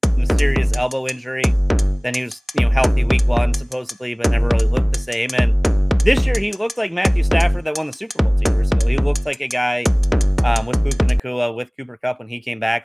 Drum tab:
HH |x---x---x-x-x---|x---x---x-x-x---|x---x---x-x-x---|x---x---x-x-x---|
BD |o--o--o---------|o--o---------o--|o--o--o---------|o--o--o------o--|

HH |x---x---x-x-x---|x---x---x-x-x---|x---x---x-x-x---|x-x-x-x-x-x-x-x-|
BD |o--o--o---------|o--o---------o--|o--o--o---------|o--o--o---o--o--|